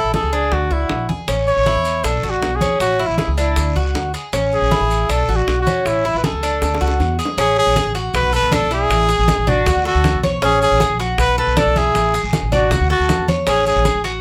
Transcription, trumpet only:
Already playing: A4
0.14 A4
0.33 G#4
0.53 F#4
0.73 E4
1.48 C#5
2.04 A4
2.30 F#4
2.56 G#4
2.81 F#4
3.07 E4
3.39 E4
4.54 G#4
5.11 A4
5.36 F#4
5.61 F#4
5.87 E4
6.18 B4
6.25 A4
7.40 G#4
7.59 G#4
8.15 B4
8.35 B4
8.54 A4
8.73 G#4
9.49 F#4
9.87 F#4
10.44 G#4
10.62 G#4
11.20 B4
11.39 B4
11.58 A4
11.77 G#4
12.53 F#4
12.91 F#4
13.48 G#4
13.68 G#4

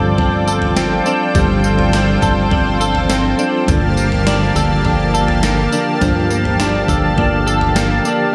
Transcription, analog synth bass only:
Already playing: G1
1.35 G1
2.22 G1
3.68 G1
4.55 G1
6.01 G1
6.88 G1

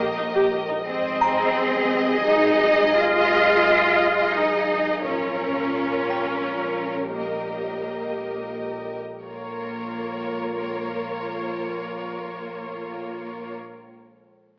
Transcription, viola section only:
0.00 G4
0.17 D#4
0.35 G4
0.53 G4
0.69 D#4
0.88 G#4
5.05 F4
7.15 G4
9.24 F4

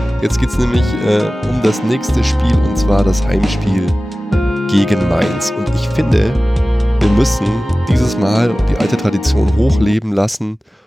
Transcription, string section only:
Already playing: G#4 C5 A#5
0.75 F#5
2.54 F5
4.33 C5 A#5
7.91 F#5
9.70 F5

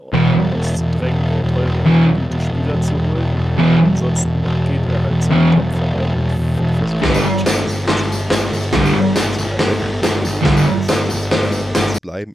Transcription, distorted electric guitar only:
0.13 E2 B2 E3
1.86 E2 B2 E3
3.58 E2 B2 E3
5.30 E2 B2 E3
7.01 G2 D3 G3
8.73 G2 D3 G3
10.42 G2 D3 G3

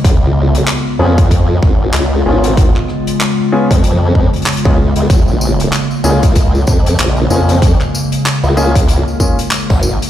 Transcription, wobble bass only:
0.05 C#2
0.48 C2
0.99 F2
1.63 G#1
1.94 C#2
2.26 G#1
3.71 F2
4.15 F2
4.65 C#2
4.96 C#2
5.10 A#1
6.04 C#2
6.67 F2
6.99 A#1
7.30 F2
8.44 C#2
9.70 G#1

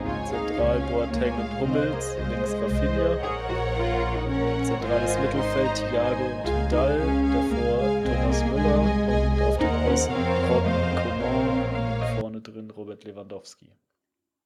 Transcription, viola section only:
0.06 F4
0.32 G#4
0.60 F4
0.86 G#4
1.12 F4
1.39 G#4
1.66 C5
1.93 G#4
2.19 C5
2.45 G#4
2.70 C5
2.97 G#4
3.24 A#4
4.29 A#4
4.83 C5
5.36 C5
6.46 G#4
6.72 G#4
6.98 G#4
7.24 G#4
7.51 G#4
7.77 G#4
8.04 G#4
8.30 G#4
8.56 G#4
8.83 G#4
9.08 G#4
9.35 G#4
9.60 A#4
10.12 A#4
10.65 C5
11.20 A#4
11.74 F5
12.01 D#5

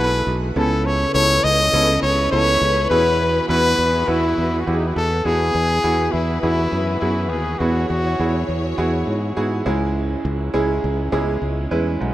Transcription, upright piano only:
Already playing: B2 B3 E4 F#4 G#4 A4
0.04 B4
0.56 C#3 B3 C#4 E4 A4
1.15 B3 C#4 E4 A4
1.74 B3 C#4 E4 A4
2.32 B3 C#4 E4 A4
2.91 B2 B3 E4 F#4 G#4
3.49 B3 E4 F#4 B4
4.08 B3 E4 F#4 B4
4.67 B3 E4 F#4 G4
4.73 G#4
5.26 B2 B3 E4 F#4 G#4
5.84 B3 E4 F#4 G#4
6.43 B3 E4 F#4 G#4
7.02 B3 E4 F#4 G#4
7.61 B2 B3 E4 F#4 G#4
8.20 B3 E4 F#4 G#4
8.78 B3 E4 F#4 G#4
9.37 B3 E4 F#4 G#4
9.66 G#2 G#3 C#4 E4 G#4
10.54 G#3 C#4 E4 G#4
11.12 G#3 C#4 E4 G#4
11.71 G#3 C#4 E4 B4
12.00 G#2

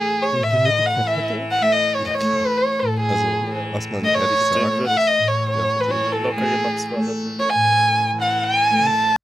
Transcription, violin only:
Already playing: G#4
0.22 C#5
0.43 E5
0.65 D#5
0.86 F#5
1.07 E5
1.51 F#5
1.62 E5
1.73 D#5
1.94 C#5
2.07 D#5
2.15 C#5
2.46 B4
2.57 C#5
2.79 A4
2.99 G#4
4.04 D#5
4.14 C#5
4.86 F#5
4.97 E5
5.07 D#5
5.28 C#5
5.49 C#5
5.80 B4
5.91 C#5
6.12 A4
6.34 G#4
7.39 C#5
7.49 G#5
8.21 F#5
8.44 G#5
8.86 A5

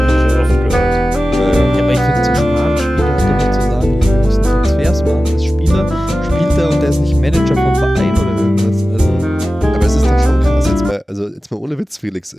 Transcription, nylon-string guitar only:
Already playing: C3
0.08 A3 D#4 G4
0.50 B3 D4 G4
0.70 E3
1.32 B3 D4 G4
1.53 B2
1.73 B3 D4 G4
2.16 A3 C4 F4
2.36 D3
2.98 B3 F4 A4
3.20 G3
3.41 B3 F4 A4
3.82 B3 E4 A4
4.03 G3
4.44 B3 E4 A4
4.85 D3
5.05 B3 E4 A4
5.68 G2 F3 B3 D4
6.10 F3 B3 D4
6.51 D3
6.71 F3 B3 D4
7.34 C3 G3 A3 E4
7.96 G3 A3 E4
8.17 G2
8.38 G3 A3 E4
8.99 F3 A3 D#4 G4
9.61 A3 D#4 G4
9.83 C3
10.03 A3 D#4 G4
10.65 A#2 G3 D4 F4

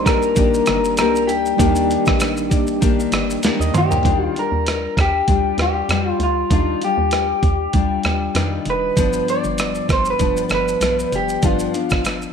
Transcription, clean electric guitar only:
0.06 A#4
0.98 A#4
1.27 G4
3.78 G4
4.25 F4
4.39 A#4
5.01 G4
5.62 G4
6.09 F4
6.23 F4
6.53 F4
6.85 G4
8.70 B4
9.30 D5
9.92 C5
10.10 B4
10.55 B4
11.16 G4
11.45 F4

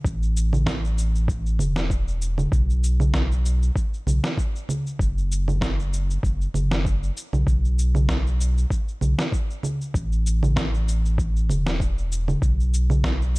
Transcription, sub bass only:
0.04 A1
1.59 E1
2.52 B1
4.06 B1
4.99 F#1
6.23 F#1
6.54 F#1
7.33 B1
7.47 B1
9.01 B1
9.94 A1
11.49 E1
12.42 B1

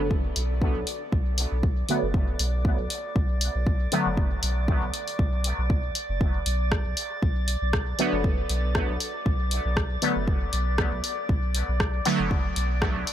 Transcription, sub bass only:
0.00 F#1
0.36 B1
0.76 B1
1.12 B1
1.52 B1
2.03 F#1
2.39 B1
2.79 B1
3.16 B1
3.55 B1
4.06 F#1
4.43 B1
4.82 B1
5.19 B1
5.58 B1
6.09 F#1
6.46 B1
6.86 B1
7.22 B1
7.62 B1
8.13 F#1
8.49 B1
8.89 B1
9.26 B1
9.65 B1
10.16 F#1
10.53 B1
10.92 B1
11.29 B1
11.69 B1
12.20 F#1
12.56 B1
12.96 B1

